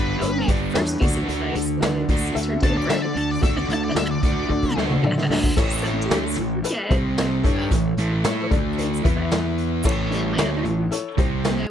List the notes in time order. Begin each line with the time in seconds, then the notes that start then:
Already playing: G1 G3 B3 D4 G4 B4 D5
0.20 G1 G3 D4 G4 B4 C#5, closed hi-hat
0.48 G1 G3 B3 D4 G4 B4 D5, kick, closed hi-hat
0.74 E2 G3 D4 G4 B4 C#5, snare, closed hi-hat, tambourine
1.00 D2 D3 D4 F#4 A4 D5, kick, closed hi-hat
1.28 D2 D3 D4 F#4, closed hi-hat
1.55 D2 D3 D4, closed hi-hat
1.81 D2 D3 D4 F#4 A4 D5, snare, closed hi-hat, tambourine
2.08 D2 D3 D4 F#4, kick, closed hi-hat
2.34 D2 D3 D4 F#4 A4 E5, closed hi-hat
2.62 D2 D3 D4 F#4 A4 C#5 A5, kick, closed hi-hat
2.77 D5
2.88 D3 D4 F#4 A4 D5 E5, snare, closed hi-hat, tambourine
3.02 D5
3.15 D2 D3 D4 A5, closed hi-hat
3.31 D5
3.41 D2 D3 D4 F#4 A4 D5 E5, kick, closed hi-hat
3.57 D5
3.69 D2 D3 D4 A5, closed hi-hat
3.84 D5
3.95 D2 D3 D4 F#4 A4 D5 E5, snare, closed hi-hat, tambourine
4.11 D5
4.23 D2 D3 D4 F#4 D5, kick, closed hi-hat
4.49 D2 D3 D4 F#4 A4 D5, kick
4.63 kick
4.76 D2 D3 D4 F#4 A4 D5, snare
4.90 mid tom
5.03 D3 D4 F#4 A4 D5, mid tom
5.18 snare
5.29 D2 D3 D4, snare
5.44 kick
5.57 A1 A2 E3 A3 E4 A4 C#5, kick, crash
5.84 closed hi-hat
6.10 D2 D3 A3 D4 E4 A4 C#5, snare, closed hi-hat, tambourine
6.37 A1 A2 E3, closed hi-hat
6.63 E4 A4 B4, closed hi-hat
6.89 C2 C3 G3 C4 G4 C5, kick, closed hi-hat
7.18 snare, closed hi-hat, tambourine
7.43 G2 G3 D4 E4 G4 A4 C#5, kick, closed hi-hat
7.71 A1 A2 E3, kick, closed hi-hat
7.97 A1 A2 E3 A3, closed hi-hat
8.24 A2 A3 E4 A4 C#5, snare, closed hi-hat, tambourine
8.50 D2 D3 A3 D4 A4 D5, kick, closed hi-hat
8.78 closed hi-hat
9.03 E2 E3 B3 E4 B4 E5, kick, closed hi-hat
9.31 snare, closed hi-hat, tambourine
9.58 closed hi-hat
9.84 A1 A2 E3 A3 E4 A4 C#5, kick, crash
10.12 closed hi-hat
10.38 D2 D3 A3 D4 E4 A4 C#5, snare, closed hi-hat, tambourine
10.64 A1 A2 E3, closed hi-hat
10.91 E4 A4 C#5, closed hi-hat
11.17 C2 C3 G3 C4 G4 C5, kick, closed hi-hat
11.44 snare, closed hi-hat, tambourine